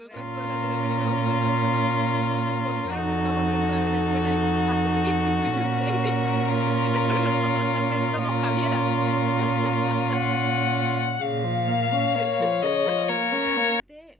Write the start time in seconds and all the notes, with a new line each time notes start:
0.17 A#2 C#4 F4 A#4
2.97 F2 D#4 F#4 A4
5.60 A#2 C#4 A#4
6.49 F4
8.25 A#2 C#4 F4 A#4
10.16 F#5
11.20 A#2 C#3 F5
11.43 F3
11.67 A#3
11.92 C#4
12.15 A#3 C#5
12.39 F3
12.61 C#3 D#5
12.86 F3
13.08 A#3 A#4 C#5
13.32 C#4
13.56 A#3